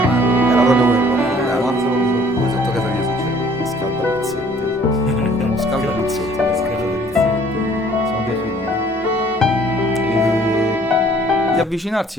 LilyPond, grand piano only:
\new Staff \with { instrumentName = "Grand piano" } { \time 3/4 \key d \major \tempo 4 = 79 << { r2. | r2 b'4 | a'2 d''4 | e''2 r4 |
g''2 fis''8 g''16 fis''16 | } \\ { b,,16 g'16 e'16 g'16 e'16 g'16 e'16 g'16 fis'16 g'16 g16 g'16 | c,16 g''16 e'16 g'16 e'16 g'16 e'16 g'16 fis'16 g'16 g16 g'16 | d,8 fis8 d''8 fis'8 fis''8 fis'8 | cis,8 a8 e''8 a'8 fis''8 a'8 |
b,,8 g8 e''8 g'8 e''8 g'8 | } >> }